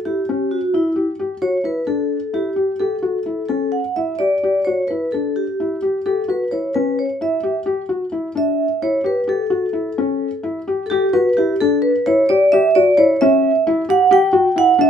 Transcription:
0.05 felt piano E4, vibraphone G4
0.29 felt piano C#4
0.51 vibraphone F#4
0.74 felt piano E4, vibraphone E4
0.96 felt piano G4
1.19 felt piano G4
1.42 felt piano F#4, vibraphone C#5
1.64 felt piano E4, vibraphone B4
1.87 felt piano D4, vibraphone A4
2.34 felt piano E4, vibraphone G4
2.56 felt piano G4
2.80 felt piano G4, vibraphone A4
3.03 felt piano F#4
3.26 felt piano E4
3.49 felt piano C#4, vibraphone A4
3.72 vibraphone F#5
3.96 felt piano E4, vibraphone E5
4.19 felt piano G4, vibraphone D5
4.43 felt piano G4
4.65 felt piano F#4, vibraphone C#5
4.88 felt piano E4, vibraphone B4
5.12 felt piano D4, vibraphone A4
5.36 vibraphone G4
5.60 felt piano E4
5.82 felt piano G4
6.06 felt piano G4, vibraphone A4
6.28 felt piano F#4, vibraphone B4
6.51 felt piano E4, vibraphone C#5
6.75 felt piano C#4, vibraphone B4
6.99 vibraphone C#5
7.21 felt piano E4, vibraphone E5
7.43 felt piano G4
7.66 felt piano G4
7.89 felt piano F#4
8.12 felt piano E4
8.35 felt piano D4, vibraphone E5
8.82 felt piano E4, vibraphone C#5
9.04 felt piano G4, vibraphone B4
9.28 felt piano G4, vibraphone A4
9.50 felt piano F#4
9.73 felt piano E4
9.98 felt piano C#4
10.43 felt piano E4
10.68 felt piano G4
10.86 vibraphone G4 A4
10.91 felt piano G4
11.13 felt piano F#4, vibraphone B4
11.37 felt piano E4, vibraphone G4
11.61 felt piano D4, vibraphone A4
11.82 vibraphone B4
12.06 felt piano E4, vibraphone C#5
12.29 felt piano G4, vibraphone D5
12.52 felt piano G4, vibraphone E5
12.75 felt piano F#4, vibraphone D5
12.98 felt piano E4, vibraphone C#5
13.21 felt piano C#4, vibraphone E5
13.67 felt piano E4
13.89 felt piano G4, vibraphone F#5
14.11 felt piano G4, vibraphone G5
14.33 felt piano F#4
14.56 felt piano E4, vibraphone F#5
14.79 felt piano D4, vibraphone E5

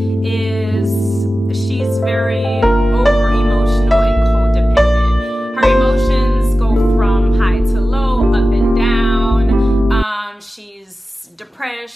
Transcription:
Already playing: tine electric piano G2 A3 C4 E4 A4
0.71 tine electric piano G2 A3 C4 E4
0.77 tine electric piano G4
1.80 tine electric piano A4 C5
2.03 tine electric piano C5 E5
2.45 tine electric piano E5 G5
2.61 sub bass G1, tine electric piano A#3 D4 F4, upright piano A#4
2.67 tine electric piano A#4
3.06 upright piano D5
3.29 tine electric piano A#3 D4 F4
3.34 tine electric piano A4
3.91 upright piano E5
4.16 sub bass A1
4.77 sub bass A#1, upright piano D5
5.61 sub bass G1, tine electric piano A#3 D4 F4, upright piano C5
5.67 tine electric piano G4
6.06 sub bass G1
6.70 tine electric piano A#3 D4 E4
6.76 tine electric piano A4
6.81 tine electric piano F4
7.59 sub bass F1
8.18 sub bass G1, tine electric piano A#3 D4 F4
8.23 tine electric piano G4
8.61 sub bass D#1, tine electric piano A#3 C#4 F4
8.66 tine electric piano G4
9.30 sub bass G#1
9.48 sub bass G1, tine electric piano A3 C4 E4
9.53 tine electric piano G4

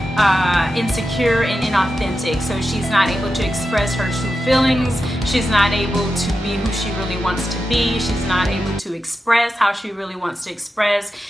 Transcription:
Already playing: distorted electric guitar E2 B2 E3, synth drone E4 B4 G5, lead electric guitar G5
0.18 fingered electric bass D2, snare, open hi-hat
0.53 distorted electric guitar E2 B2 E3, kick, open hi-hat
0.88 fingered electric bass G1, distorted electric guitar E2 B2, lead electric guitar E5, kick, open hi-hat
0.92 distorted electric guitar E3
1.26 open hi-hat
1.60 fingered electric bass D2, distorted electric guitar E2 B2 E3, lead electric guitar G5, snare, open hi-hat
1.98 kick, open hi-hat
2.33 fingered electric bass E1, distorted electric guitar E2 B2 E3, synth drone A4, kick, open hi-hat
2.70 open hi-hat
2.84 lead electric guitar E5
3.06 fingered electric bass G1, lead electric guitar D5, snare, open hi-hat
3.39 distorted electric guitar E2 B2 E3, lead electric guitar E5, kick, open hi-hat
3.78 fingered electric bass B1, distorted electric guitar E2 B2 E3, kick, open hi-hat
4.13 open hi-hat
4.49 fingered electric bass G1, distorted electric guitar E2 B2 E3, snare
4.68 high tom
4.85 mid tom
5.03 floor tom
5.20 fingered electric bass E1, distorted electric guitar E2 E3, synth drone E4 G4 F#5, kick, crash
5.59 crash
5.92 fingered electric bass F1, distorted electric guitar F2 F3, snare, crash
6.29 fingered electric bass G1, distorted electric guitar G2 G3, kick, crash
6.66 fingered electric bass A1, distorted electric guitar A2 A3, kick, crash
7.02 crash
7.37 snare, crash
7.72 fingered electric bass E1, distorted electric guitar E2 E3, kick, crash
8.09 synth drone G5, kick, crash
8.45 fingered electric bass G1, distorted electric guitar G2 G3, kick, crash
8.65 snare

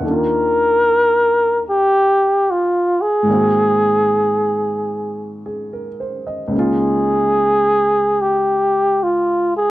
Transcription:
Already playing: grand piano F#5
0.01 grand piano D#2 D#3
0.05 grand piano A#3 D4, flugelhorn A#4
0.11 grand piano F4
1.70 flugelhorn G4
2.51 flugelhorn F4
3.02 flugelhorn G#4
3.23 grand piano G#2 D#3
3.28 grand piano A#3 C4
3.34 grand piano F#4
5.46 grand piano G#4
5.73 grand piano A#4
6.00 grand piano C5
6.27 grand piano D#5
6.48 grand piano C#2 C#3
6.53 grand piano A#3 D#4
6.59 grand piano F4, flugelhorn G#4
8.21 flugelhorn G4
9.04 flugelhorn F4
9.57 flugelhorn G#4

